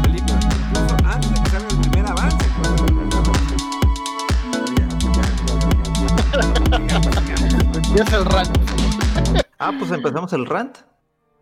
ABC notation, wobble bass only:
X:1
M:4/4
L:1/16
Q:"Swing 16ths" 1/4=127
K:Alyd
V:1 name="Wobble bass" clef=bass
G,,, B,,,2 G,,,3 G,,,2 G,,, F,,,3 z2 F,,,2 | A,,,3 A,,,2 A,,,3 E,,,2 A,,,2 A,,,2 z2 | z8 A,,,2 B,,,3 A,,,3 | A,,,3 A,,,2 A,,,3 E,,,2 A,,,2 A,,,2 A,,,2 |
A,,,3 z2 A,,,2 A,,, A,,,3 z2 A,,,3 |]